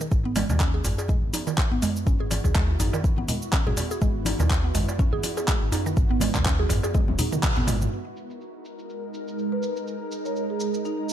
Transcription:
0.01 synth pluck D#3, cabasa
0.11 analog synth bass G#1, ambient pad B3 E4 F#4, kick, cabasa
0.25 synth pluck B3
0.36 synth pluck G#3, open hi-hat, darbuka tek, high conga, cabasa
0.49 analog synth bass D#2, darbuka ka, low conga, cabasa
0.60 synth pluck C#4, kick, clap, cabasa
0.74 synth pluck G#4
0.84 analog synth bass G#1, open hi-hat, darbuka ka, darbuka tek, darbuka dum, cabasa
0.98 synth pluck G#4, darbuka ka, cabasa
1.08 synth pluck G#3, kick, high conga, low conga, cabasa
1.23 analog synth bass G#1
1.33 synth pluck D#4, open hi-hat, darbuka ka, high conga, cabasa
1.47 synth pluck D#3, darbuka tek, cabasa
1.58 kick, clap, cabasa
1.71 analog synth bass G#1, synth pluck B3
1.82 synth pluck G#3, open hi-hat, darbuka tek, darbuka dum, cabasa
1.96 cabasa
2.07 analog synth bass G#1, synth pluck C#4, kick, cabasa
2.20 synth pluck G#4
2.31 open hi-hat, darbuka tek, high conga, cabasa
2.44 analog synth bass D#2, synth pluck G#4, kick, darbuka ka, low conga, cabasa
2.55 synth pluck G#3, kick, clap, cabasa
2.79 analog synth bass G#1, synth pluck D#4, open hi-hat, darbuka ka, high conga, darbuka tek, darbuka dum, cabasa
2.93 synth pluck D#3, darbuka ka, cabasa
3.03 kick, high conga, cabasa
3.18 analog synth bass G#1, synth pluck B3, high conga
3.28 synth pluck G#3, open hi-hat, low conga, cabasa
3.42 cabasa
3.52 synth pluck C#4, kick, clap, high conga, cabasa
3.67 analog synth bass G#1, synth pluck G#4, low conga
3.77 open hi-hat, darbuka tek, low conga, cabasa
3.91 synth pluck G#4, cabasa
4.02 analog synth bass G#1, synth pluck G#3, kick, cabasa
4.25 synth pluck D#4, open hi-hat, high conga, darbuka tek, cabasa
4.39 analog synth bass D#2, synth pluck D#3, darbuka ka, low conga, cabasa
4.50 kick, clap, cabasa
4.64 synth pluck B3
4.75 analog synth bass G#1, synth pluck G#3, open hi-hat, darbuka ka, darbuka tek, darbuka dum, cabasa
4.88 darbuka ka, cabasa
4.98 synth pluck C#4, kick, high conga, low conga, cabasa
5.13 analog synth bass G#1, synth pluck G#4
5.23 open hi-hat, darbuka ka, high conga, cabasa
5.37 synth pluck G#4, darbuka tek, cabasa
5.48 synth pluck G#3, kick, clap, cabasa
5.62 analog synth bass G#1
5.72 synth pluck D#4, open hi-hat, darbuka tek, darbuka dum, cabasa
5.86 synth pluck D#3, cabasa
5.97 analog synth bass G#1, kick, cabasa
6.11 synth pluck B3
6.20 synth pluck G#3, open hi-hat, high conga, darbuka tek, cabasa
6.35 analog synth bass D#2, kick, clap, darbuka ka, low conga, cabasa
6.45 synth pluck C#4, kick, clap, cabasa
6.59 synth pluck G#4
6.69 analog synth bass G#1, open hi-hat, darbuka ka, darbuka tek, high conga, darbuka dum, cabasa
6.83 synth pluck G#4, darbuka ka, cabasa
6.94 synth pluck G#3, kick, high tom, high conga, cabasa
7.08 analog synth bass D#1, high tom, high conga
7.19 synth pluck D#4, open hi-hat, low conga, cabasa
7.32 synth pluck D#3, mid tom, cabasa
7.43 kick, clap, mid tom, high conga, cabasa
7.57 analog synth bass G#1, synth pluck B3, low conga
7.67 synth pluck G#3, mid tom, open hi-hat, darbuka tek, low conga, cabasa
7.82 mid tom, cabasa
7.92 ambient pad G#3 D#4 A#4, cabasa
8.17 cabasa
8.30 cabasa
8.41 cabasa
8.65 cabasa
8.79 cabasa
8.90 cabasa
9.14 cabasa
9.28 cabasa
9.39 cabasa
9.52 marimba B4
9.63 marimba B4, cabasa
9.77 cabasa
9.87 cabasa
10.12 cabasa
10.25 marimba C#5, cabasa
10.36 cabasa
10.50 marimba G#4
10.60 cabasa
10.74 cabasa
10.85 marimba D#4, cabasa

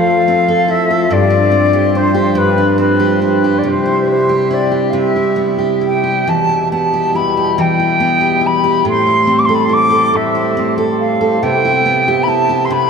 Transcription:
Already playing: harmonium F2 F3 A3, steel-string acoustic guitar F3 C4 A4
0.00 flute F5
0.28 steel-string acoustic guitar C4
0.48 steel-string acoustic guitar A4
0.68 steel-string acoustic guitar E4, flute E5
0.90 steel-string acoustic guitar A4
1.08 harmonium G2 F3 C4, steel-string acoustic guitar G2, flute D5
1.30 steel-string acoustic guitar D4
1.51 steel-string acoustic guitar C4
1.73 steel-string acoustic guitar G4
1.95 steel-string acoustic guitar D4, flute C5
2.14 steel-string acoustic guitar G4
2.35 steel-string acoustic guitar G2, flute B4
2.58 steel-string acoustic guitar D4
2.78 steel-string acoustic guitar C4, flute B4
2.99 steel-string acoustic guitar G4
3.22 steel-string acoustic guitar D4, flute B4
3.44 steel-string acoustic guitar G4
3.58 flute D5
3.64 steel-string acoustic guitar C3, harmonium C3 G3 E4
3.68 flute C5
3.86 steel-string acoustic guitar E4
4.11 flute C5
4.29 steel-string acoustic guitar G4
4.51 steel-string acoustic guitar E4, flute D5
4.71 steel-string acoustic guitar G4
4.90 steel-string acoustic guitar C3, flute F5
4.99 flute E5
5.16 steel-string acoustic guitar E4
5.36 steel-string acoustic guitar B3
5.58 steel-string acoustic guitar G4
5.81 steel-string acoustic guitar E4
5.85 flute G5
6.04 steel-string acoustic guitar G4
6.25 harmonium E2 B2 G3, steel-string acoustic guitar E3
6.29 flute A5
6.49 steel-string acoustic guitar E4
6.72 steel-string acoustic guitar B3, flute A5
6.93 steel-string acoustic guitar G4
7.15 steel-string acoustic guitar E4, flute B5
7.37 steel-string acoustic guitar G4
7.58 steel-string acoustic guitar E3, flute G5
7.80 steel-string acoustic guitar E4
8.00 steel-string acoustic guitar B3
8.21 steel-string acoustic guitar G4
8.41 steel-string acoustic guitar E4
8.46 flute B5
8.64 steel-string acoustic guitar G4
8.85 steel-string acoustic guitar A2, harmonium A2 C4, flute C6
9.07 steel-string acoustic guitar E4
9.27 steel-string acoustic guitar C4
9.39 flute D6
9.45 steel-string acoustic guitar A4, flute C6
9.55 flute B5
9.65 flute C6
9.69 steel-string acoustic guitar E4
9.73 flute D6
9.90 steel-string acoustic guitar A4
10.14 steel-string acoustic guitar A2, flute E5
10.35 steel-string acoustic guitar E4
10.57 steel-string acoustic guitar C4
10.78 steel-string acoustic guitar A4
10.99 flute F5
11.21 steel-string acoustic guitar A4
11.42 harmonium C3 B3 E4, steel-string acoustic guitar C3, flute G5
11.65 steel-string acoustic guitar E4
11.86 steel-string acoustic guitar B3
12.08 steel-string acoustic guitar G4
12.23 flute B5
12.28 steel-string acoustic guitar E4, flute A5
12.49 steel-string acoustic guitar G4
12.65 flute C6
12.70 steel-string acoustic guitar C3, flute B5

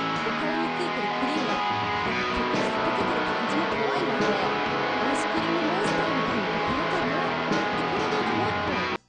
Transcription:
Already playing: picked electric bass A1, overdriven electric guitar E3 G#3 C#4 E4
0.16 picked electric bass D#2, overdriven electric guitar G#3, kick, closed hi-hat
0.40 overdriven electric guitar E2
0.64 overdriven electric guitar B2
0.87 overdriven electric guitar G#3
1.11 overdriven electric guitar B3
1.35 overdriven electric guitar G#4, snare
1.48 snare
1.59 overdriven electric guitar B3
1.70 mid tom
1.82 overdriven electric guitar G#3, mid tom
1.93 floor tom
2.05 picked electric bass B1, overdriven electric guitar B2, kick, crash
2.29 picked electric bass B1, overdriven electric guitar D#3, ride
2.53 picked electric bass B1, overdriven electric guitar A3, snare, ride
2.77 picked electric bass B1, overdriven electric guitar B3, kick, ride
3.00 picked electric bass B1, overdriven electric guitar D#3, kick, snare, ride
3.24 overdriven electric guitar A3, ride
3.48 picked electric bass C2, overdriven electric guitar D#3, ride
3.71 picked electric bass C#2, overdriven electric guitar C#3, kick, ride
3.95 picked electric bass C#2, overdriven electric guitar E3, ride
4.19 picked electric bass C#2, overdriven electric guitar G#3, snare, ride
4.42 picked electric bass C#2, overdriven electric guitar B3, kick, snare, ride
4.66 picked electric bass C#2, overdriven electric guitar E3, kick, ride
4.89 picked electric bass G#1, overdriven electric guitar G#3, ride
5.12 overdriven electric guitar E3, ride
5.36 picked electric bass A1, overdriven electric guitar A2, kick, crash
5.60 picked electric bass A1, overdriven electric guitar E3, snare, ride
5.83 picked electric bass A1, overdriven electric guitar G#3, snare, ride
6.07 picked electric bass A1, overdriven electric guitar C#4, kick, ride
6.30 picked electric bass A1, overdriven electric guitar E3, kick, ride
6.54 overdriven electric guitar G#3, ride
6.78 picked electric bass A1, overdriven electric guitar E3, ride
7.02 picked electric bass E1, overdriven electric guitar E2, kick, ride
7.26 picked electric bass E1, overdriven electric guitar D#3, ride
7.50 picked electric bass E1, overdriven electric guitar G#3, snare, ride
7.73 picked electric bass E1, overdriven electric guitar B3, kick, ride
7.97 picked electric bass E1, overdriven electric guitar D#3, kick, snare
8.10 snare
8.20 picked electric bass E1, overdriven electric guitar G#3, high tom
8.32 mid tom
8.44 overdriven electric guitar D#3, mid tom
8.56 floor tom
8.68 picked electric bass B1, overdriven electric guitar B2, kick, crash
8.91 picked electric bass B1, overdriven electric guitar D#3, ride

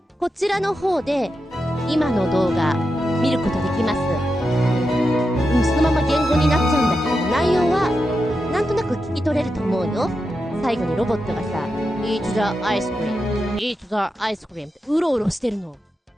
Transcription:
0.51 double bass section E1, cello section E2, violin section G#3 B4, viola section E4
0.63 violin section B3
0.76 violin section E4
0.89 violin section G#4
1.01 double bass section E1, cello section E2, violin section A3 C#5
1.13 violin section C#4
1.26 violin section E4
1.39 violin section A4
1.51 double bass section E1, cello section E2, french horn section B3 E4, bassoon B3, clarinet E4, viola section E4 B4, violin section E5 B5, cor anglais E5, flute B5
1.75 viola section E4 B4, violin section C#5 A5, flute A5
2.00 double bass section E1, cello section E2, bassoon B3, clarinet E4, viola section E4 B4, violin section B4 G#5, cor anglais E5, flute G#5
2.25 viola section E4 B4
2.48 double bass section G#1, cello section G#2, bassoon B3, viola section E4 B4, clarinet E4, violin section G#4 E5, flute E5, cor anglais E5
2.73 viola section E4 B4, violin section B4 G#5, flute G#5
2.97 double bass section G#1, cello section G#2, bassoon B3, clarinet E4, viola section E4 B4, cor anglais E5, violin section E5 B5, flute B5
3.21 viola section E4 B4
3.44 double bass section F#1, cello section F#2, bassoon C#4, french horn section C#4 F#4, viola section C#4 C#5, clarinet F#4, violin section C#5 A5, cor anglais C#5, flute A5
3.68 viola section C#4 C#5
3.92 double bass section F#1, cello section F#2, viola section C#4 C#5
4.15 viola section C#4 C#5, violin section B4 G#5, flute G#5
4.40 double bass section B1, cello section B2, french horn section B3 D#4, viola section D#4 B4, bassoon D#4, clarinet F#4, cor anglais B4, violin section B4 F#5, flute F#5
4.64 viola section D#4 B4
4.88 double bass section B1, cello section B2, bassoon D#4, viola section D#4 B4, clarinet F#4, cor anglais B4, violin section D#5 B5, flute B5
5.13 viola section D#4 B4
5.36 double bass section C#2, cello section C#3, bassoon C#4, clarinet E4, cor anglais A4, violin section C#5 A5, flute A5
5.60 french horn section A3 E4, viola section E4 A4
5.85 double bass section C#2, cello section C#3
6.08 french horn section A3 E4, viola section E4 A4, violin section G#5 E6, flute E6
6.32 cello section D#2, double bass section D#2, bassoon B3, clarinet D#4, cor anglais A4, violin section F#5 D#6, flute D#6
6.58 french horn section A3 B3, viola section B3 A4
6.82 double bass section D#2, cello section D#2
7.05 french horn section A3 B3, viola section B3 A4, violin section D#5 B5, flute B5
7.30 double bass section E1, cello section E2, bassoon B3, viola section B3 G#4, clarinet E4, cor anglais G#4, violin section E5 B5, flute B5
7.55 french horn section G#3 B3, violin section C#5 A5, flute A5
7.79 double bass section B1, cello section B2, bassoon B3, clarinet D#4, viola section D#4 A4, cor anglais A4, violin section B4 G#5, flute G#5
8.04 french horn section A3 D#4, violin section A4 F#5, flute F#5
8.30 double bass section E1, cello section E2, bassoon B3, clarinet E4, viola section E4 G#4, cor anglais G#4, violin section G#4 E5, flute E5
8.55 french horn section G#3 E4
8.81 cello section G#2
9.06 cello section F#2, french horn section G#3 E4
9.31 double bass section B1, viola section B3, violin section B3 B5, cello section B3, bassoon B3, cor anglais B3, flute B4
9.55 double bass section A1, violin section A3 A5, cor anglais A3, cello section A3, bassoon A3, viola section A3, flute A4
9.79 double bass section G#1, cor anglais G#3, viola section G#3, cello section G#3, violin section G#3 G#5, bassoon G#3, clarinet C#4, flute G#4
10.03 double bass section F#1, cor anglais F#3, bassoon F#3, viola section F#3, cello section F#3, violin section F#4 F#5, flute F#4
10.28 double bass section E1, viola section E3, cor anglais E3, bassoon E3, cello section E3, clarinet B3, flute E4, violin section E4 E5
10.51 double bass section G#1, violin section G#3 G#5, viola section G#3, cello section G#3, bassoon G#3, cor anglais G#3, flute G#4
10.75 double bass section B1, viola section B3, cor anglais B3, cello section B3, bassoon B3, violin section B3 B5, flute B4
10.99 double bass section G#1, viola section G#3, cello section G#3, bassoon G#3, violin section G#3 G#5, cor anglais G#3, flute G#4
11.23 double bass section F#1, bassoon C#3, cello section A3, viola section F#4 A4, clarinet F#4, cor anglais A4, violin section C#5 F#5 A5, flute C#5
11.48 double bass section F#1, viola section F#4 A4, violin section C#5 F#5
11.71 double bass section F#1, clarinet C#4, viola section F#4 A4, violin section C#5 F#5
11.96 double bass section F#1, cello section G#3, viola section F#4 A4, violin section C#5 F#5 G#5
12.19 double bass section B1, cello section F#3, bassoon F#3, clarinet D#4, viola section F#4 B4, cor anglais B4, flute D#5, violin section D#5 F#5
12.43 double bass section B1, viola section F#4 B4, violin section D#5 F#5
12.67 double bass section B1, cello section B3, clarinet F#4, viola section F#4 B4, violin section D#5 F#5 B5
12.91 double bass section B1, cello section A3, viola section F#4 B4, violin section D#5 F#5 A5
13.15 double bass section C2, cello section G#3, viola section F#4 G#4, clarinet G#4, cor anglais G#4, violin section D#5 G#5

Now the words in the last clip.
こちらの方で、今の動画、見ることできます。えー、うん、そのまま言語になっちゃうんだけども、内容は、なんとなく聞き取れると思うよ。最後にロボットがさ、eat the ice cream, eat the ice cream ってうろうろしてるの。